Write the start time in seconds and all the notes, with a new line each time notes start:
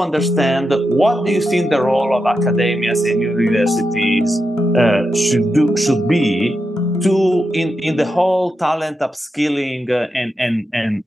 0.18 F3 G#4
0.36 F4
0.72 G#4
0.91 D5
1.27 G#3 G#4
1.46 F5
1.82 G#3
2.00 D5
2.37 F3 G#4
2.55 F4
2.91 G#4
3.10 D5
3.47 A#3 A#4
3.66 G5
4.02 A#3
4.21 D#5
4.58 F3 G#4
4.76 F4
5.13 G#4
5.31 D5
5.68 G#3 G#4
5.86 F5
6.22 G#3
6.40 D5
6.77 F3
6.95 F4
7.32 G#4
7.51 D5
7.87 A#3 A#4
8.06 G5
8.43 A#3
8.61 D#5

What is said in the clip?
understand what do you think the role of academias and universities uh, should do should be to in in the whole talent upskilling uh, and and and